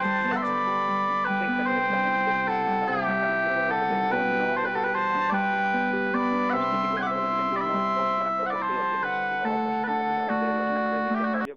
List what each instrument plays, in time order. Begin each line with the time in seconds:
Already playing: harp G2 D3 D4 E4 G4
0.01 harp G3, bagpipes C5, flute A5
0.24 harp B3
0.32 bagpipes E5 F#5
0.37 flute C6
0.43 harp D3, bagpipes D5, flute B5
0.67 harp G4
0.88 harp G3
1.09 harp D4
1.25 bagpipes B4, flute G5
1.29 harp G3
1.48 harp B3
1.66 harp C3, bagpipes C5, flute G5
1.88 harp G3
2.07 harp E4
2.27 harp C3
2.47 harp E4, bagpipes A4, flute F#5
2.67 harp G3
2.87 harp C3, bagpipes G4, flute E5
3.07 harp G3
3.28 harp E4
3.49 harp C3
3.68 harp E4, bagpipes A4, flute F#5
3.89 harp G3
4.11 harp B2, bagpipes B4, flute G5
4.31 harp G3
4.56 bagpipes C5, flute A5
4.65 bagpipes B4, flute G5
4.73 harp G4, bagpipes A4, flute F#5
4.83 bagpipes B4, flute G5
4.94 bagpipes C5, flute A5
5.14 harp D4
5.30 harp G3, bagpipes D5
5.34 bagpipes B4, flute G5
5.53 harp G4
5.73 harp B3
5.93 harp G4
6.13 harp B3, bagpipes D5
6.17 flute B5
6.31 harp D4
6.50 harp C3, bagpipes E5 F#5
6.56 flute C6
6.71 harp G3
6.90 harp E4
6.97 bagpipes F#5 G#5
7.03 flute D6
7.07 harp C5, bagpipes E5
7.12 flute C6
7.32 harp E4
7.52 harp G4
7.56 bagpipes D5, flute B5
7.61 bagpipes E5
7.66 flute C6
7.73 harp G3
7.96 harp C5
8.17 harp E4
8.39 harp C5
8.46 bagpipes F#5
8.50 bagpipes D5, flute B5
8.59 harp E4, bagpipes C5, flute A5
8.80 harp G4
9.02 harp D3, bagpipes B4, flute F#5
9.44 harp A3, bagpipes A4, flute F#5
9.84 harp D4, bagpipes A4 B4, flute F#5
10.28 harp A3, bagpipes F#4, flute D5
10.69 harp D4
11.10 harp A3
11.14 bagpipes G4, flute E5
11.23 bagpipes F#4, flute D5
11.34 bagpipes E4, flute C5
11.40 bagpipes F#4, flute D5